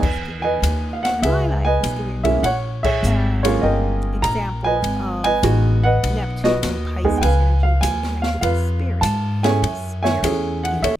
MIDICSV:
0, 0, Header, 1, 4, 480
1, 0, Start_track
1, 0, Key_signature, 4, "major"
1, 0, Tempo, 600601
1, 20, Time_signature, 4, 2, 24, 8
1, 8756, End_track
2, 0, Start_track
2, 0, Title_t, "Upright piano"
2, 0, Program_c, 0, 0
2, 0, Note_on_c, 0, 71, 55
2, 0, Note_on_c, 0, 75, 57
2, 0, Note_on_c, 0, 80, 87
2, 325, Note_off_c, 0, 80, 0
2, 337, Note_on_c, 0, 80, 84
2, 341, Note_off_c, 0, 75, 0
2, 343, Note_off_c, 0, 71, 0
2, 353, Note_on_c, 0, 75, 59
2, 355, Note_on_c, 0, 71, 59
2, 743, Note_on_c, 0, 77, 59
2, 759, Note_off_c, 0, 80, 0
2, 822, Note_on_c, 0, 78, 81
2, 823, Note_off_c, 0, 77, 0
2, 967, Note_off_c, 0, 78, 0
2, 979, Note_on_c, 0, 76, 77
2, 985, Note_off_c, 0, 71, 0
2, 997, Note_on_c, 0, 68, 59
2, 997, Note_on_c, 0, 71, 54
2, 1279, Note_off_c, 0, 75, 0
2, 1284, Note_off_c, 0, 76, 0
2, 1316, Note_on_c, 0, 80, 91
2, 1318, Note_off_c, 0, 71, 0
2, 1328, Note_on_c, 0, 75, 68
2, 1330, Note_on_c, 0, 71, 67
2, 1787, Note_on_c, 0, 76, 75
2, 1794, Note_on_c, 0, 56, 52
2, 1795, Note_on_c, 0, 61, 53
2, 1796, Note_on_c, 0, 58, 49
2, 1799, Note_on_c, 0, 64, 60
2, 1807, Note_off_c, 0, 80, 0
2, 1918, Note_off_c, 0, 68, 0
2, 1920, Note_off_c, 0, 71, 0
2, 1920, Note_off_c, 0, 75, 0
2, 1929, Note_off_c, 0, 56, 0
2, 1930, Note_off_c, 0, 58, 0
2, 1930, Note_off_c, 0, 61, 0
2, 1931, Note_off_c, 0, 64, 0
2, 1944, Note_on_c, 0, 78, 91
2, 1945, Note_off_c, 0, 76, 0
2, 1964, Note_on_c, 0, 73, 62
2, 2017, Note_off_c, 0, 78, 0
2, 2262, Note_on_c, 0, 76, 85
2, 2265, Note_off_c, 0, 73, 0
2, 2277, Note_on_c, 0, 73, 62
2, 2280, Note_on_c, 0, 68, 62
2, 2730, Note_off_c, 0, 73, 0
2, 2742, Note_on_c, 0, 73, 77
2, 2756, Note_on_c, 0, 56, 65
2, 2757, Note_on_c, 0, 58, 60
2, 2760, Note_off_c, 0, 76, 0
2, 2760, Note_on_c, 0, 61, 58
2, 2762, Note_on_c, 0, 65, 67
2, 2875, Note_off_c, 0, 68, 0
2, 2891, Note_on_c, 0, 75, 85
2, 2903, Note_off_c, 0, 73, 0
2, 2905, Note_on_c, 0, 79, 56
2, 2908, Note_on_c, 0, 70, 63
2, 3355, Note_off_c, 0, 56, 0
2, 3355, Note_off_c, 0, 58, 0
2, 3357, Note_off_c, 0, 61, 0
2, 3357, Note_off_c, 0, 65, 0
2, 3376, Note_on_c, 0, 82, 89
2, 3391, Note_off_c, 0, 75, 0
2, 3682, Note_off_c, 0, 82, 0
2, 3711, Note_on_c, 0, 80, 90
2, 3726, Note_on_c, 0, 71, 63
2, 3728, Note_on_c, 0, 75, 65
2, 3831, Note_off_c, 0, 79, 0
2, 3832, Note_off_c, 0, 70, 0
2, 4176, Note_off_c, 0, 80, 0
2, 4188, Note_off_c, 0, 71, 0
2, 4188, Note_off_c, 0, 75, 0
2, 4188, Note_on_c, 0, 80, 105
2, 4200, Note_on_c, 0, 71, 68
2, 4200, Note_on_c, 0, 75, 69
2, 4343, Note_on_c, 0, 56, 56
2, 4344, Note_on_c, 0, 59, 51
2, 4345, Note_on_c, 0, 66, 64
2, 4347, Note_on_c, 0, 63, 52
2, 4636, Note_off_c, 0, 56, 0
2, 4637, Note_off_c, 0, 59, 0
2, 4637, Note_off_c, 0, 66, 0
2, 4638, Note_off_c, 0, 63, 0
2, 4661, Note_off_c, 0, 71, 0
2, 4663, Note_on_c, 0, 78, 95
2, 4669, Note_off_c, 0, 75, 0
2, 4673, Note_on_c, 0, 71, 66
2, 4681, Note_on_c, 0, 75, 65
2, 4682, Note_off_c, 0, 80, 0
2, 5135, Note_off_c, 0, 75, 0
2, 5145, Note_off_c, 0, 71, 0
2, 5147, Note_on_c, 0, 75, 91
2, 5157, Note_on_c, 0, 71, 62
2, 5159, Note_on_c, 0, 66, 60
2, 5160, Note_off_c, 0, 78, 0
2, 5595, Note_off_c, 0, 75, 0
2, 5630, Note_on_c, 0, 56, 71
2, 5630, Note_on_c, 0, 59, 59
2, 5630, Note_on_c, 0, 63, 64
2, 5633, Note_on_c, 0, 68, 76
2, 5735, Note_on_c, 0, 79, 61
2, 5753, Note_off_c, 0, 71, 0
2, 5754, Note_off_c, 0, 66, 0
2, 5766, Note_off_c, 0, 56, 0
2, 5766, Note_off_c, 0, 59, 0
2, 5766, Note_off_c, 0, 63, 0
2, 5766, Note_on_c, 0, 80, 88
2, 5768, Note_off_c, 0, 68, 0
2, 5775, Note_off_c, 0, 79, 0
2, 5775, Note_on_c, 0, 71, 61
2, 5777, Note_on_c, 0, 77, 64
2, 6077, Note_off_c, 0, 80, 0
2, 6086, Note_off_c, 0, 77, 0
2, 6098, Note_on_c, 0, 77, 82
2, 6241, Note_on_c, 0, 80, 83
2, 6245, Note_off_c, 0, 77, 0
2, 6570, Note_on_c, 0, 77, 77
2, 6587, Note_off_c, 0, 80, 0
2, 6705, Note_off_c, 0, 71, 0
2, 6711, Note_off_c, 0, 77, 0
2, 6723, Note_on_c, 0, 77, 75
2, 6732, Note_on_c, 0, 65, 55
2, 6732, Note_on_c, 0, 71, 59
2, 7201, Note_on_c, 0, 81, 80
2, 7226, Note_off_c, 0, 77, 0
2, 7539, Note_on_c, 0, 80, 85
2, 7543, Note_on_c, 0, 57, 63
2, 7547, Note_off_c, 0, 81, 0
2, 7547, Note_on_c, 0, 61, 64
2, 7548, Note_on_c, 0, 68, 70
2, 7550, Note_on_c, 0, 64, 56
2, 7550, Note_on_c, 0, 73, 58
2, 7550, Note_on_c, 0, 76, 58
2, 7663, Note_off_c, 0, 65, 0
2, 7663, Note_off_c, 0, 71, 0
2, 7682, Note_off_c, 0, 57, 0
2, 7684, Note_off_c, 0, 61, 0
2, 7685, Note_off_c, 0, 64, 0
2, 7685, Note_off_c, 0, 68, 0
2, 8000, Note_off_c, 0, 80, 0
2, 8009, Note_off_c, 0, 76, 0
2, 8012, Note_on_c, 0, 80, 84
2, 8013, Note_off_c, 0, 73, 0
2, 8021, Note_on_c, 0, 76, 59
2, 8025, Note_on_c, 0, 73, 63
2, 8181, Note_on_c, 0, 57, 59
2, 8185, Note_on_c, 0, 61, 55
2, 8185, Note_on_c, 0, 64, 56
2, 8188, Note_on_c, 0, 68, 69
2, 8467, Note_off_c, 0, 80, 0
2, 8499, Note_on_c, 0, 78, 80
2, 8640, Note_off_c, 0, 76, 0
2, 8652, Note_on_c, 0, 76, 75
2, 8653, Note_off_c, 0, 73, 0
2, 8660, Note_off_c, 0, 78, 0
2, 8662, Note_on_c, 0, 69, 55
2, 8665, Note_on_c, 0, 73, 60
2, 8756, Note_off_c, 0, 57, 0
2, 8756, Note_off_c, 0, 61, 0
2, 8756, Note_off_c, 0, 64, 0
2, 8756, Note_off_c, 0, 68, 0
2, 8756, Note_off_c, 0, 69, 0
2, 8756, Note_off_c, 0, 73, 0
2, 8756, Note_off_c, 0, 76, 0
2, 8756, End_track
3, 0, Start_track
3, 0, Title_t, "Upright bass"
3, 0, Program_c, 1, 32
3, 20, Note_on_c, 1, 40, 77
3, 486, Note_off_c, 1, 40, 0
3, 497, Note_on_c, 1, 39, 86
3, 965, Note_off_c, 1, 39, 0
3, 977, Note_on_c, 1, 37, 77
3, 1445, Note_off_c, 1, 37, 0
3, 1464, Note_on_c, 1, 35, 75
3, 1929, Note_off_c, 1, 35, 0
3, 1942, Note_on_c, 1, 34, 72
3, 2407, Note_off_c, 1, 34, 0
3, 2419, Note_on_c, 1, 32, 80
3, 2886, Note_off_c, 1, 32, 0
3, 2902, Note_on_c, 1, 31, 76
3, 3367, Note_off_c, 1, 31, 0
3, 3378, Note_on_c, 1, 34, 79
3, 3845, Note_off_c, 1, 34, 0
3, 3857, Note_on_c, 1, 32, 77
3, 4325, Note_off_c, 1, 32, 0
3, 4339, Note_on_c, 1, 33, 93
3, 4805, Note_off_c, 1, 33, 0
3, 4821, Note_on_c, 1, 35, 78
3, 5286, Note_off_c, 1, 35, 0
3, 5297, Note_on_c, 1, 39, 81
3, 5764, Note_off_c, 1, 39, 0
3, 5779, Note_on_c, 1, 37, 80
3, 6245, Note_off_c, 1, 37, 0
3, 6254, Note_on_c, 1, 39, 82
3, 6722, Note_off_c, 1, 39, 0
3, 6731, Note_on_c, 1, 41, 83
3, 7200, Note_off_c, 1, 41, 0
3, 7206, Note_on_c, 1, 44, 82
3, 7678, Note_off_c, 1, 44, 0
3, 7689, Note_on_c, 1, 42, 80
3, 8159, Note_off_c, 1, 42, 0
3, 8173, Note_on_c, 1, 40, 86
3, 8641, Note_off_c, 1, 40, 0
3, 8650, Note_on_c, 1, 39, 79
3, 8756, Note_off_c, 1, 39, 0
3, 8756, End_track
4, 0, Start_track
4, 0, Title_t, "Drums"
4, 21, Note_on_c, 9, 36, 65
4, 23, Note_on_c, 9, 49, 68
4, 101, Note_off_c, 9, 36, 0
4, 103, Note_off_c, 9, 49, 0
4, 507, Note_on_c, 9, 44, 57
4, 507, Note_on_c, 9, 51, 69
4, 587, Note_off_c, 9, 44, 0
4, 587, Note_off_c, 9, 51, 0
4, 838, Note_on_c, 9, 38, 34
4, 838, Note_on_c, 9, 51, 41
4, 918, Note_off_c, 9, 38, 0
4, 918, Note_off_c, 9, 51, 0
4, 985, Note_on_c, 9, 51, 62
4, 1065, Note_off_c, 9, 51, 0
4, 1467, Note_on_c, 9, 44, 49
4, 1467, Note_on_c, 9, 51, 65
4, 1547, Note_off_c, 9, 44, 0
4, 1547, Note_off_c, 9, 51, 0
4, 1793, Note_on_c, 9, 36, 55
4, 1796, Note_on_c, 9, 51, 43
4, 1873, Note_off_c, 9, 36, 0
4, 1876, Note_off_c, 9, 51, 0
4, 1950, Note_on_c, 9, 51, 58
4, 2030, Note_off_c, 9, 51, 0
4, 2272, Note_on_c, 9, 49, 74
4, 2273, Note_on_c, 9, 36, 77
4, 2352, Note_off_c, 9, 49, 0
4, 2353, Note_off_c, 9, 36, 0
4, 2425, Note_on_c, 9, 44, 58
4, 2505, Note_off_c, 9, 44, 0
4, 2755, Note_on_c, 9, 51, 65
4, 2834, Note_off_c, 9, 51, 0
4, 3386, Note_on_c, 9, 44, 54
4, 3386, Note_on_c, 9, 51, 64
4, 3466, Note_off_c, 9, 44, 0
4, 3466, Note_off_c, 9, 51, 0
4, 3867, Note_on_c, 9, 51, 56
4, 3946, Note_off_c, 9, 51, 0
4, 4190, Note_on_c, 9, 51, 43
4, 4270, Note_off_c, 9, 51, 0
4, 4341, Note_on_c, 9, 44, 51
4, 4341, Note_on_c, 9, 51, 61
4, 4421, Note_off_c, 9, 44, 0
4, 4421, Note_off_c, 9, 51, 0
4, 4824, Note_on_c, 9, 51, 63
4, 4904, Note_off_c, 9, 51, 0
4, 5145, Note_on_c, 9, 38, 55
4, 5225, Note_off_c, 9, 38, 0
4, 5298, Note_on_c, 9, 38, 36
4, 5298, Note_on_c, 9, 44, 58
4, 5298, Note_on_c, 9, 51, 65
4, 5377, Note_off_c, 9, 38, 0
4, 5377, Note_off_c, 9, 44, 0
4, 5377, Note_off_c, 9, 51, 0
4, 5626, Note_on_c, 9, 36, 53
4, 5706, Note_off_c, 9, 36, 0
4, 5775, Note_on_c, 9, 51, 65
4, 5855, Note_off_c, 9, 51, 0
4, 6257, Note_on_c, 9, 44, 62
4, 6257, Note_on_c, 9, 51, 74
4, 6337, Note_off_c, 9, 44, 0
4, 6337, Note_off_c, 9, 51, 0
4, 6420, Note_on_c, 9, 38, 29
4, 6500, Note_off_c, 9, 38, 0
4, 6577, Note_on_c, 9, 38, 41
4, 6657, Note_off_c, 9, 38, 0
4, 6737, Note_on_c, 9, 51, 61
4, 6817, Note_off_c, 9, 51, 0
4, 7217, Note_on_c, 9, 44, 54
4, 7217, Note_on_c, 9, 51, 64
4, 7297, Note_off_c, 9, 44, 0
4, 7297, Note_off_c, 9, 51, 0
4, 7546, Note_on_c, 9, 38, 48
4, 7546, Note_on_c, 9, 51, 45
4, 7625, Note_off_c, 9, 38, 0
4, 7625, Note_off_c, 9, 51, 0
4, 7701, Note_on_c, 9, 51, 56
4, 7781, Note_off_c, 9, 51, 0
4, 8032, Note_on_c, 9, 38, 49
4, 8112, Note_off_c, 9, 38, 0
4, 8181, Note_on_c, 9, 44, 53
4, 8181, Note_on_c, 9, 51, 70
4, 8261, Note_off_c, 9, 44, 0
4, 8261, Note_off_c, 9, 51, 0
4, 8511, Note_on_c, 9, 51, 45
4, 8590, Note_off_c, 9, 51, 0
4, 8663, Note_on_c, 9, 51, 68
4, 8743, Note_off_c, 9, 51, 0
4, 8756, End_track
0, 0, End_of_file